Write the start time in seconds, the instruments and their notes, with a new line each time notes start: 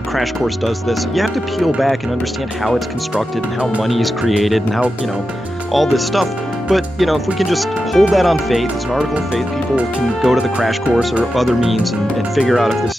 Already playing: tine electric piano B1
0.04 grand piano A#3 C#4 D#4 F#4, high bongo, high conga
0.20 alto saxophone D#4, high conga, high timbale
0.35 high bongo, high conga, high timbale
0.50 tine electric piano F#2, alto saxophone F#4, high conga
0.66 high bongo, high conga, high timbale
0.81 grand piano A#3 C#4 D#4 F#4, alto saxophone F#4, high conga
0.96 tine electric piano F2, grand piano A#3 C#4 D#4 F4, high bongo, low bongo, high conga, high timbale, low timbale
1.04 grand piano A#3 C#4 D#4 F#4
1.13 alto saxophone G4, high conga
1.20 grand piano A#3 C#4 D#4 F#4
1.28 high bongo, high conga, high timbale
1.43 grand piano G#3 C4 D#4 G4, high bongo, high conga, high timbale
1.50 grand piano G#3 C4 D#4 G4
1.59 high bongo, high conga, high timbale
1.73 tine electric piano A#2, high bongo, high conga, high timbale
1.89 high bongo, high conga
2.04 tine electric piano E2, grand piano G#3 C#4 D4 F#4, high bongo, high conga, high timbale
2.20 tine electric piano D#2, high bongo, low bongo, high conga, low timbale
2.36 high conga, high timbale
2.51 grand piano A#3 C#4 F4 F#4, high bongo, high conga, maracas
2.66 alto saxophone D#4, high conga, high timbale, maracas
2.82 high bongo, high conga, high timbale, maracas
2.97 tine electric piano D#3, alto saxophone F#4, high conga, maracas
3.13 high bongo, high conga, high timbale, maracas
3.27 grand piano A#3 C#4 F4 F#4, alto saxophone F#4, high conga, maracas
3.43 tine electric piano B2, grand piano A#3 C#4 F4 F#4, high bongo, low bongo, high conga, high timbale, maracas
3.52 grand piano A#3 C#4 F4 F#4
3.58 alto saxophone A4, high conga, maracas
3.67 grand piano A#3 C#4 F4 G#4
3.74 high bongo, high conga, high timbale, maracas
3.90 grand piano A3 C#4 D#4 F#4, high bongo, high conga, high timbale, maracas
3.98 grand piano A3 C#4 D#4 F#4
4.05 high bongo, high conga, high timbale, maracas
4.20 tine electric piano F#2, high bongo, high conga, high timbale, maracas
4.36 high bongo, high conga, maracas
4.52 tine electric piano G#2, grand piano A3 C#4 D#4 F#4, high bongo, high conga, high timbale, maracas
4.67 tine electric piano A#2, high bongo, low bongo, high conga, maracas
4.82 high conga, high timbale, maracas
4.98 grand piano G3 C4 D4 F4, high bongo, high conga, maracas
5.07 alto saxophone C#4
5.13 alto saxophone D4, high conga, high timbale, maracas
5.29 high bongo, high conga, high timbale, maracas
5.44 tine electric piano F2, alto saxophone F4, high conga, maracas
5.60 high bongo, high timbale, maracas
5.75 grand piano G3 C4 D4 F4, alto saxophone F4, high conga, maracas
5.90 tine electric piano A#2, grand piano G3 C4 D4 G4, high bongo, low bongo, high conga, high timbale, low timbale, maracas
5.98 grand piano G3 C4 D4 F4
6.06 alto saxophone G4, high conga, maracas
6.14 grand piano G3 C4 D4 F4
6.21 high bongo, high conga, high timbale, maracas
6.37 grand piano G3 C4 D4 F4, high bongo, high conga, high timbale, maracas
6.45 grand piano G3 C4 D4 F4
6.53 high conga, high timbale, maracas
6.67 tine electric piano D2, high conga, high timbale, maracas
6.84 high conga, maracas
6.99 grand piano D#3 A3 C4 F#4, alto saxophone D4, flute D5, low bongo, high conga, high timbale, maracas
7.14 tine electric piano G2, low bongo, high conga, low timbale, maracas
7.30 alto saxophone F#4, flute F#5, low bongo, high conga, high timbale, maracas
7.45 grand piano A3 A#3 D4 F4, alto saxophone G4, flute G5, high bongo, high conga, maracas
7.61 alto saxophone A4, flute A5, high conga, high timbale, maracas
7.76 grand piano A3 A#3 D4 F4, high bongo, high conga, high timbale, maracas
7.91 tine electric piano D2, alto saxophone G4, flute G5, high conga, maracas
8.07 grand piano A3 A#3 D4 F4, high bongo, high timbale, maracas
8.23 high conga, maracas
8.38 tine electric piano A#1, grand piano A3 A#3 D4 F4, high bongo, low bongo, high conga, high timbale, maracas
8.54 alto saxophone F4, flute F5, high conga, maracas
8.69 grand piano G#3 B3 D4 F4, alto saxophone D4, flute D5, high bongo, high conga, high timbale, maracas
8.85 high bongo, high conga, high timbale, maracas
9.00 grand piano G#3 B3 D4 F4, high bongo, high conga, high timbale, maracas
9.15 tine electric piano F2, high bongo, high conga, low conga, high timbale, maracas
9.31 grand piano G#3 B3 D4 F4, high bongo, high conga, maracas
9.47 tine electric piano F2, alto saxophone D4, flute D5, high bongo, high conga, high timbale, maracas
9.62 tine electric piano D#2, grand piano G#3 B3 D4 F4, high bongo, low bongo, high conga, maracas
9.78 alto saxophone F4, flute F5, high conga, high timbale, maracas
9.93 grand piano G3 A#3 C4 F4, alto saxophone G4, flute G5, high bongo, high conga, maracas
10.08 alto saxophone A4, flute A5, high conga, high timbale, maracas
10.24 grand piano G3 A#3 C4 F4, high bongo, high conga, high timbale, maracas
10.39 tine electric piano G2, alto saxophone G4, flute G5, high conga, maracas
10.55 grand piano G3 A#3 C4 F4, high bongo, high conga, high timbale, maracas
10.71 high conga, maracas
10.85 tine electric piano D#2, grand piano G3 A#3 C4 F4, high bongo, low bongo, high conga, high timbale, maracas
11.02 alto saxophone F4, flute F5, high conga, maracas
11.16 grand piano G3 C4 C#4 F4, alto saxophone C#4, flute C#5, high bongo, high conga, high timbale, maracas
11.32 high bongo, high conga, high timbale, maracas
11.47 grand piano G3 C4 C#4 F4, high bongo, high conga, high timbale, maracas
11.62 tine electric piano A#2, high bongo, high conga, low conga, high timbale, maracas
11.78 grand piano G3 C4 C#4 G4, high bongo, high conga, low conga, maracas
11.93 tine electric piano A2, alto saxophone C#4, flute C#5, high bongo, high conga, high timbale, maracas
12.09 tine electric piano G#2, grand piano G3 C4 C#4 F4, high bongo, low bongo, high conga, low timbale, maracas
12.25 alto saxophone F4, flute F5, high conga, high timbale, maracas
12.40 grand piano G3 A#3 C4 F4, alto saxophone G4, flute G5, high bongo, high conga, maracas
12.56 alto saxophone G#4, flute G#5, high conga, high timbale, maracas
12.71 grand piano G3 A#3 C4 F4, high bongo, high conga, high timbale, maracas
12.86 tine electric piano D#2, alto saxophone G4, flute G5, high conga, maracas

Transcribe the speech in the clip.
crash course does this. You have to peel back and understand how it's constructed and how money is created and how, you know, all this stuff. But, you know, if we can just hold that on faith as an article of faith, people can go to the crash course or other means and, and figure out if this